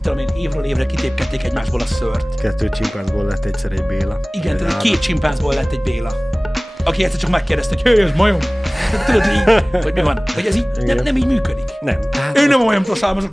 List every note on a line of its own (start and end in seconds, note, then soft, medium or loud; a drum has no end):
0.05 0.28 F1 loud
0.05 0.49 C#5 loud
0.05 kick loud
0.05 closed hi-hat medium
0.29 0.73 F1 loud
0.29 kick loud
0.29 closed hi-hat medium
0.52 0.71 D#5 medium
0.52 closed hi-hat medium
0.75 1.20 C2 loud
0.75 0.94 C#5 medium
0.75 kick loud
0.75 closed hi-hat medium
0.98 1.18 C#5 medium
0.98 snare loud
0.98 clap loud
0.98 closed hi-hat medium
1.21 1.44 F1 loud
1.21 1.41 D#5 medium
1.21 kick loud
1.21 snare loud
1.21 clap medium
1.21 closed hi-hat medium
1.45 1.67 F1 loud
1.45 1.89 C#5 medium
1.45 kick medium
1.45 closed hi-hat medium
1.51 closed hi-hat medium
1.57 cross-stick loud
1.57 closed hi-hat medium
1.62 closed hi-hat soft
1.68 1.91 F1 loud
1.68 kick medium
1.68 open hi-hat medium
1.80 snare medium
1.91 2.14 F1 loud
1.91 2.35 C5 loud
1.91 kick loud
1.91 closed hi-hat medium
2.15 2.39 F1 loud
2.15 kick loud
2.15 closed hi-hat medium
2.38 2.60 G#1 loud
2.38 2.57 C#5 medium
2.38 closed hi-hat medium
2.61 2.84 F1 loud
2.61 3.05 D#5 medium
2.61 kick loud
2.61 closed hi-hat medium
2.73 cross-stick medium
2.84 snare loud
2.84 clap medium
2.84 closed hi-hat medium
3.08 3.75 F1 loud
3.08 3.74 C#5 medium
3.08 kick loud
3.08 closed hi-hat medium
3.31 closed hi-hat medium
3.37 closed hi-hat medium
3.43 closed hi-hat medium
3.48 closed hi-hat soft
3.54 cross-stick medium
3.54 closed hi-hat medium
3.77 4.00 F1 loud
3.77 4.21 C#5 loud
3.77 kick loud
3.77 closed hi-hat medium
4.01 4.23 F1 loud
4.01 kick medium
4.01 closed hi-hat medium
4.24 4.43 D#5 medium
4.24 closed hi-hat medium
4.47 4.70 F1 loud
4.47 4.66 C#5 medium
4.47 kick loud
4.47 closed hi-hat soft
4.59 closed hi-hat medium
4.70 4.90 C#5 medium
4.70 cross-stick medium
4.70 snare loud
4.70 clap loud
4.70 closed hi-hat medium
4.93 5.16 F1 loud
4.93 5.38 C5 medium
4.93 kick loud
4.93 snare loud
4.93 clap medium
4.93 closed hi-hat medium
5.17 5.39 F1 loud
5.17 kick medium
5.17 closed hi-hat medium
5.25 cross-stick loud
5.25 closed hi-hat medium
5.32 closed hi-hat medium
5.40 5.63 F1 loud
5.40 5.60 A#4 medium
5.40 kick loud
5.40 open hi-hat medium
5.52 snare medium
5.63 5.86 F1 loud
5.63 6.07 C5 loud
5.63 kick loud
5.63 closed hi-hat medium
5.87 6.31 F1 loud
5.87 kick loud
5.87 closed hi-hat medium
6.10 6.29 C#5 medium
6.10 closed hi-hat medium
6.33 6.56 F1 loud
6.33 6.77 D#5 medium
6.33 kick loud
6.33 closed hi-hat medium
6.45 cross-stick medium
6.56 snare loud
6.56 clap loud
6.56 closed hi-hat medium
6.80 7.47 F1 loud
6.80 7.45 C#5 medium
6.80 kick loud
6.80 closed hi-hat medium
7.03 closed hi-hat medium
7.09 closed hi-hat medium
7.15 closed hi-hat medium
7.21 closed hi-hat soft
7.26 cross-stick medium
7.26 closed hi-hat medium
7.50 7.72 F1 loud
7.50 7.93 C#5 loud
7.50 kick loud
7.50 closed hi-hat medium
7.73 8.17 F1 loud
7.73 kick medium
7.73 closed hi-hat medium
7.96 8.15 D#5 medium
7.96 closed hi-hat medium
8.19 8.64 C2 loud
8.19 8.39 C#5 medium
8.19 kick loud
8.19 closed hi-hat medium
8.42 8.62 C#5 medium
8.42 snare loud
8.42 clap loud
8.42 closed hi-hat medium
8.65 8.88 F1 loud
8.65 8.85 D#5 medium
8.65 kick loud
8.65 snare loud
8.65 clap medium
8.65 closed hi-hat medium
8.89 9.11 F1 loud
8.89 9.33 C#5 medium
8.89 kick medium
8.89 closed hi-hat medium
8.95 closed hi-hat medium
9.01 cross-stick loud
9.01 closed hi-hat medium
9.07 closed hi-hat soft
9.12 9.35 F1 loud
9.12 kick medium
9.12 open hi-hat medium
9.24 snare medium
9.36 9.58 F1 loud
9.36 9.79 C5 loud
9.36 kick loud
9.36 closed hi-hat medium
9.59 9.84 F1 loud
9.59 kick loud
9.59 closed hi-hat medium
9.82 10.04 G#1 loud
9.82 10.02 C#5 medium
9.82 closed hi-hat medium
10.05 10.28 F1 loud
10.05 10.49 D#5 medium
10.05 kick loud
10.05 closed hi-hat medium
10.17 cross-stick medium
10.28 snare loud
10.28 clap loud
10.28 closed hi-hat medium
10.52 11.19 F1 loud
10.52 11.18 C#5 medium
10.52 kick loud
10.52 closed hi-hat medium
10.75 closed hi-hat medium
10.81 closed hi-hat medium
10.87 closed hi-hat medium
10.93 closed hi-hat soft
10.98 cross-stick medium
10.98 closed hi-hat medium
11.22 11.44 F1 loud
11.22 11.65 C#5 loud
11.22 kick loud
11.22 closed hi-hat medium
11.45 11.67 F1 loud
11.45 kick loud
11.45 closed hi-hat medium
11.68 11.87 D#5 medium
11.68 closed hi-hat medium
11.91 12.14 F1 loud
11.91 12.11 C#5 medium
11.91 kick loud
11.91 closed hi-hat soft
12.03 closed hi-hat medium
12.14 12.34 C#5 medium
12.14 cross-stick medium
12.14 snare loud
12.14 clap loud
12.14 closed hi-hat medium
12.37 12.82 C5 medium
12.37 snare loud
12.37 clap medium
12.37 closed hi-hat medium
12.61 closed hi-hat medium
12.69 cross-stick loud
12.69 closed hi-hat medium
12.77 closed hi-hat medium
12.85 13.03 A#4 medium
12.85 open hi-hat medium
12.96 snare medium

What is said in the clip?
tudom én, évről évre kitépkedték egymásból a szört. Kettő csimpánzból lett egyszer egy Béla. Igen, tehát Ádám. két csimpánzból lett egy Béla. Aki egyszer csak megkérdezte, hogy hé, ez majom? Tudod, így, hogy mi van? Hogy ez így nem, nem így működik. Nem. Hát Én nem a majomtól származok,